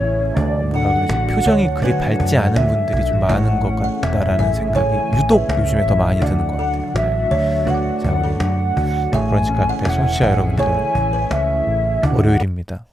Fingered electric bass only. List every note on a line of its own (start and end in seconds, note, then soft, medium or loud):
0.00 0.30 A1 medium
0.37 0.95 D2 loud
1.10 1.39 A1 medium
1.46 1.84 D2 medium
1.82 2.12 D3 loud
2.20 2.49 F#2 medium
2.56 2.71 D2 medium
2.93 3.08 B1 medium
3.12 3.26 A1 medium
3.29 3.88 A1 loud
4.03 4.32 E1 medium
4.39 4.97 A1 medium
5.13 5.42 A1 medium
5.48 5.78 C#2 medium
5.85 6.14 A1 medium
6.22 6.80 D2 loud
6.94 7.24 A1 loud
7.31 7.89 D2 loud
8.04 8.33 D2 medium
8.40 8.69 F#2 medium
8.77 9.06 D2 medium
9.13 9.71 A1 loud
9.86 10.15 E1 medium
10.22 10.80 A1 medium
10.95 11.24 A1 medium
11.31 11.60 C#2 loud
11.67 11.96 A1 medium
12.04 12.43 D2 loud